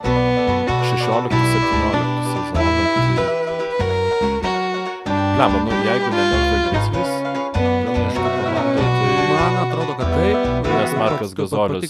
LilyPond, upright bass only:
\new Staff \with { instrumentName = "Upright bass" } { \clef bass \time 6/8 \key b \minor \tempo 4. = 96 b,,4 fis,8 b,4. | b,,4 d,8 b,4. | e,4 b,,8 r4. | fis,4 cis,8 fis4. |
g,4 d,8 g4. | cis,4 gis,,8 cis4. | fis,4 fis,8 fis,4. | b,,4 fis,8 b,4. |
e,4 b,,8 e4. | }